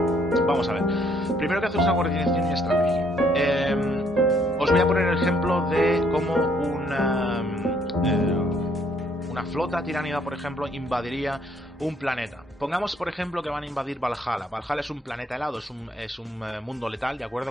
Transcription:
0, 0, Header, 1, 2, 480
1, 0, Start_track
1, 0, Key_signature, -4, "minor"
1, 0, Tempo, 950872
1, 904, Time_signature, 12, 3, 24, 8
1, 1861, Tempo, 996678
1, 2341, Tempo, 1088929
1, 2821, Tempo, 1200000
1, 3301, Tempo, 1327434
1, 3781, Tempo, 1212121
1, 4261, Tempo, 1192843
1, 5701, Tempo, 1151631
1, 6304, End_track
2, 0, Start_track
2, 0, Title_t, "Grand piano"
2, 0, Program_c, 0, 0
2, 0, Control_c, 0, 64, 127
2, 0, Note_on_c, 0, 41, 41
2, 0, Note_on_c, 0, 60, 31
2, 0, Note_on_c, 0, 64, 34
2, 0, Note_on_c, 0, 68, 51
2, 0, Note_on_c, 0, 70, 60
2, 81, Note_off_c, 0, 60, 0
2, 161, Note_off_c, 0, 70, 0
2, 161, Note_on_c, 0, 70, 51
2, 165, Note_off_c, 0, 68, 0
2, 169, Note_on_c, 0, 60, 33
2, 310, Note_off_c, 0, 64, 0
2, 404, Note_on_c, 0, 55, 29
2, 556, Note_off_c, 0, 60, 0
2, 654, Note_on_c, 0, 60, 29
2, 804, Note_off_c, 0, 55, 0
2, 880, Note_off_c, 0, 41, 0
2, 888, Note_on_c, 0, 41, 41
2, 898, Note_off_c, 0, 70, 0
2, 900, Note_on_c, 0, 77, 64
2, 902, Note_off_c, 0, 60, 0
2, 915, Control_c, 0, 64, 0
2, 1021, Control_c, 0, 64, 127
2, 1142, Note_on_c, 0, 60, 36
2, 1364, Note_on_c, 0, 75, 59
2, 1369, Note_on_c, 0, 65, 39
2, 1375, Note_off_c, 0, 77, 0
2, 1521, Note_off_c, 0, 60, 0
2, 1605, Note_on_c, 0, 73, 61
2, 1611, Note_off_c, 0, 75, 0
2, 1615, Note_on_c, 0, 60, 34
2, 1760, Note_off_c, 0, 65, 0
2, 1860, Note_on_c, 0, 56, 35
2, 2001, Note_off_c, 0, 60, 0
2, 2091, Note_on_c, 0, 72, 60
2, 2092, Note_off_c, 0, 73, 0
2, 2099, Note_on_c, 0, 60, 37
2, 2242, Note_off_c, 0, 56, 0
2, 2315, Note_off_c, 0, 41, 0
2, 2337, Note_on_c, 0, 70, 69
2, 2339, Note_off_c, 0, 72, 0
2, 2342, Note_off_c, 0, 60, 0
2, 2345, Note_on_c, 0, 41, 45
2, 2351, Control_c, 0, 64, 0
2, 2452, Control_c, 0, 64, 127
2, 2577, Note_on_c, 0, 60, 32
2, 2813, Note_on_c, 0, 68, 57
2, 2819, Note_off_c, 0, 70, 0
2, 2821, Note_on_c, 0, 64, 34
2, 2959, Note_off_c, 0, 60, 0
2, 3050, Note_off_c, 0, 68, 0
2, 3052, Note_on_c, 0, 70, 50
2, 3057, Note_on_c, 0, 60, 31
2, 3200, Note_off_c, 0, 64, 0
2, 3305, Note_on_c, 0, 55, 35
2, 3447, Note_off_c, 0, 60, 0
2, 3545, Note_on_c, 0, 60, 32
2, 3646, Note_off_c, 0, 41, 0
2, 3651, Note_on_c, 0, 41, 34
2, 3683, Note_on_c, 0, 48, 27
2, 3693, Note_off_c, 0, 55, 0
2, 3715, Note_on_c, 0, 56, 28
2, 3740, Note_off_c, 0, 60, 0
2, 3745, Note_on_c, 0, 60, 27
2, 3770, Note_on_c, 0, 65, 35
2, 3781, Note_off_c, 0, 70, 0
2, 3792, Control_c, 0, 64, 0
2, 3886, Control_c, 0, 64, 127
2, 5292, Note_off_c, 0, 41, 0
2, 5327, Note_off_c, 0, 48, 0
2, 5363, Note_off_c, 0, 56, 0
2, 5397, Note_off_c, 0, 60, 0
2, 5424, Note_off_c, 0, 65, 0
2, 6304, End_track
0, 0, End_of_file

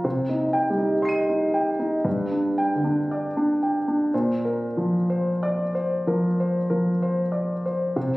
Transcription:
0, 0, Header, 1, 2, 480
1, 0, Start_track
1, 0, Tempo, 1003344
1, 23, Time_signature, 4, 2, 24, 8
1, 984, Tempo, 1032702
1, 1944, Tempo, 960000
1, 3964, End_track
2, 0, Start_track
2, 0, Title_t, "Grand piano"
2, 0, Program_c, 0, 0
2, 0, Control_c, 0, 64, 127
2, 21, Note_on_c, 0, 72, 48
2, 22, Note_on_c, 0, 48, 54
2, 32, Control_c, 0, 64, 0
2, 110, Control_c, 0, 64, 127
2, 140, Note_on_c, 0, 63, 48
2, 210, Note_off_c, 0, 72, 0
2, 254, Note_on_c, 0, 79, 59
2, 331, Note_off_c, 0, 63, 0
2, 336, Note_on_c, 0, 55, 41
2, 372, Note_on_c, 0, 63, 46
2, 449, Note_off_c, 0, 79, 0
2, 489, Note_on_c, 0, 75, 49
2, 489, Note_on_c, 0, 84, 37
2, 503, Note_on_c, 0, 96, 36
2, 520, Note_on_c, 0, 99, 38
2, 569, Note_off_c, 0, 63, 0
2, 595, Note_off_c, 0, 55, 0
2, 619, Note_on_c, 0, 63, 46
2, 688, Note_off_c, 0, 75, 0
2, 736, Note_on_c, 0, 79, 51
2, 812, Note_off_c, 0, 63, 0
2, 859, Note_on_c, 0, 63, 45
2, 933, Note_off_c, 0, 79, 0
2, 959, Note_off_c, 0, 84, 0
2, 964, Note_off_c, 0, 48, 0
2, 967, Note_off_c, 0, 96, 0
2, 975, Note_off_c, 0, 99, 0
2, 979, Note_on_c, 0, 43, 59
2, 979, Note_on_c, 0, 71, 49
2, 983, Note_off_c, 0, 63, 0
2, 993, Control_c, 0, 64, 0
2, 1069, Control_c, 0, 64, 127
2, 1103, Note_on_c, 0, 62, 44
2, 1173, Note_off_c, 0, 71, 0
2, 1227, Note_on_c, 0, 79, 58
2, 1297, Note_off_c, 0, 62, 0
2, 1307, Note_on_c, 0, 50, 39
2, 1350, Note_on_c, 0, 62, 43
2, 1419, Note_off_c, 0, 79, 0
2, 1475, Note_on_c, 0, 74, 50
2, 1540, Note_off_c, 0, 62, 0
2, 1563, Note_off_c, 0, 50, 0
2, 1594, Note_on_c, 0, 62, 44
2, 1664, Note_off_c, 0, 74, 0
2, 1714, Note_on_c, 0, 79, 45
2, 1784, Note_off_c, 0, 62, 0
2, 1831, Note_on_c, 0, 62, 42
2, 1901, Note_off_c, 0, 79, 0
2, 1922, Note_off_c, 0, 43, 0
2, 1945, Note_off_c, 0, 62, 0
2, 1953, Control_c, 0, 64, 0
2, 1953, Note_on_c, 0, 46, 57
2, 1954, Note_on_c, 0, 72, 49
2, 2031, Control_c, 0, 64, 127
2, 2107, Note_on_c, 0, 70, 52
2, 2208, Note_off_c, 0, 72, 0
2, 2269, Note_on_c, 0, 53, 44
2, 2364, Note_off_c, 0, 70, 0
2, 2432, Note_on_c, 0, 72, 49
2, 2528, Note_off_c, 0, 53, 0
2, 2597, Note_on_c, 0, 74, 58
2, 2690, Note_off_c, 0, 72, 0
2, 2756, Note_off_c, 0, 74, 0
2, 2757, Note_on_c, 0, 72, 52
2, 2898, Note_off_c, 0, 46, 0
2, 2919, Note_on_c, 0, 53, 48
2, 2921, Note_on_c, 0, 70, 54
2, 3010, Note_off_c, 0, 72, 0
2, 3083, Note_on_c, 0, 72, 49
2, 3169, Note_off_c, 0, 53, 0
2, 3170, Note_off_c, 0, 70, 0
2, 3232, Note_on_c, 0, 70, 47
2, 3234, Note_on_c, 0, 53, 45
2, 3329, Note_off_c, 0, 72, 0
2, 3395, Note_on_c, 0, 72, 50
2, 3483, Note_off_c, 0, 70, 0
2, 3484, Note_off_c, 0, 53, 0
2, 3542, Note_on_c, 0, 74, 43
2, 3644, Note_off_c, 0, 72, 0
2, 3703, Note_off_c, 0, 74, 0
2, 3711, Note_on_c, 0, 72, 51
2, 3857, Note_off_c, 0, 72, 0
2, 3864, Note_on_c, 0, 48, 53
2, 3865, Note_on_c, 0, 72, 51
2, 3873, Control_c, 0, 64, 0
2, 3941, Control_c, 0, 64, 127
2, 3964, Note_off_c, 0, 48, 0
2, 3964, Note_off_c, 0, 72, 0
2, 3964, End_track
0, 0, End_of_file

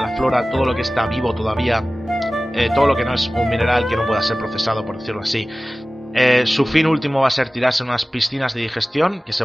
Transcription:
0, 0, Header, 1, 4, 480
1, 0, Start_track
1, 0, Tempo, 506329
1, 526, Time_signature, 3, 2, 24, 8
1, 3882, Tempo, 499168
1, 8393, End_track
2, 0, Start_track
2, 0, Title_t, "Bansuri"
2, 0, Program_c, 0, 73
2, 43, Note_on_c, 0, 77, 99
2, 285, Note_on_c, 0, 76, 96
2, 299, Note_off_c, 0, 77, 0
2, 543, Note_on_c, 0, 71, 86
2, 557, Note_off_c, 0, 76, 0
2, 771, Note_off_c, 0, 71, 0
2, 771, Note_on_c, 0, 74, 86
2, 1258, Note_off_c, 0, 74, 0
2, 1968, Note_on_c, 0, 77, 115
2, 2081, Note_on_c, 0, 76, 98
2, 2095, Note_off_c, 0, 77, 0
2, 2185, Note_off_c, 0, 76, 0
2, 2191, Note_on_c, 0, 74, 93
2, 2311, Note_off_c, 0, 74, 0
2, 2549, Note_on_c, 0, 77, 118
2, 2662, Note_on_c, 0, 76, 107
2, 2677, Note_off_c, 0, 77, 0
2, 2780, Note_off_c, 0, 76, 0
2, 2785, Note_on_c, 0, 74, 83
2, 2907, Note_off_c, 0, 74, 0
2, 3159, Note_on_c, 0, 77, 113
2, 3278, Note_on_c, 0, 76, 100
2, 3292, Note_off_c, 0, 77, 0
2, 3402, Note_off_c, 0, 76, 0
2, 3406, Note_on_c, 0, 71, 99
2, 3643, Note_off_c, 0, 71, 0
2, 3643, Note_on_c, 0, 72, 99
2, 3842, Note_off_c, 0, 72, 0
2, 3842, Note_on_c, 0, 74, 99
2, 4809, Note_off_c, 0, 74, 0
2, 8393, End_track
3, 0, Start_track
3, 0, Title_t, "Harmonium"
3, 0, Program_c, 1, 20
3, 0, Note_on_c, 1, 38, 84
3, 0, Note_on_c, 1, 45, 82
3, 3397, Note_off_c, 1, 38, 0
3, 3398, Note_off_c, 1, 45, 0
3, 3411, Note_on_c, 1, 38, 83
3, 3412, Note_on_c, 1, 45, 84
3, 6664, Note_off_c, 1, 38, 0
3, 6665, Note_off_c, 1, 45, 0
3, 8393, End_track
4, 0, Start_track
4, 0, Title_t, "Tabla"
4, 37, Note_on_c, 9, 62, 83
4, 131, Note_off_c, 9, 62, 0
4, 165, Note_on_c, 9, 62, 71
4, 260, Note_off_c, 9, 62, 0
4, 281, Note_on_c, 9, 37, 72
4, 375, Note_off_c, 9, 37, 0
4, 402, Note_on_c, 9, 62, 70
4, 497, Note_off_c, 9, 62, 0
4, 520, Note_on_c, 9, 60, 96
4, 520, Note_on_c, 9, 64, 101
4, 614, Note_off_c, 9, 60, 0
4, 614, Note_off_c, 9, 64, 0
4, 1007, Note_on_c, 9, 60, 95
4, 1007, Note_on_c, 9, 64, 78
4, 1102, Note_off_c, 9, 60, 0
4, 1102, Note_off_c, 9, 64, 0
4, 1247, Note_on_c, 9, 64, 64
4, 1342, Note_off_c, 9, 64, 0
4, 1487, Note_on_c, 9, 60, 91
4, 1487, Note_on_c, 9, 64, 81
4, 1582, Note_off_c, 9, 60, 0
4, 1582, Note_off_c, 9, 64, 0
4, 1729, Note_on_c, 9, 64, 61
4, 1823, Note_off_c, 9, 64, 0
4, 1968, Note_on_c, 9, 62, 82
4, 2062, Note_off_c, 9, 62, 0
4, 2214, Note_on_c, 9, 62, 71
4, 2309, Note_off_c, 9, 62, 0
4, 2450, Note_on_c, 9, 60, 103
4, 2450, Note_on_c, 9, 64, 83
4, 2545, Note_off_c, 9, 60, 0
4, 2545, Note_off_c, 9, 64, 0
4, 2690, Note_on_c, 9, 64, 57
4, 2785, Note_off_c, 9, 64, 0
4, 2937, Note_on_c, 9, 60, 85
4, 2937, Note_on_c, 9, 64, 81
4, 3032, Note_off_c, 9, 60, 0
4, 3032, Note_off_c, 9, 64, 0
4, 3178, Note_on_c, 9, 64, 60
4, 3272, Note_off_c, 9, 64, 0
4, 3417, Note_on_c, 9, 60, 117
4, 3417, Note_on_c, 9, 64, 99
4, 3512, Note_off_c, 9, 60, 0
4, 3512, Note_off_c, 9, 64, 0
4, 8393, End_track
0, 0, End_of_file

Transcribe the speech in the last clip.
la flora, todo lo que está vivo todavía, eh, todo lo que no es un mineral que no pueda ser procesado, por decirlo así. Eh, su fin último va a ser tirarse en unas piscinas de digestión que se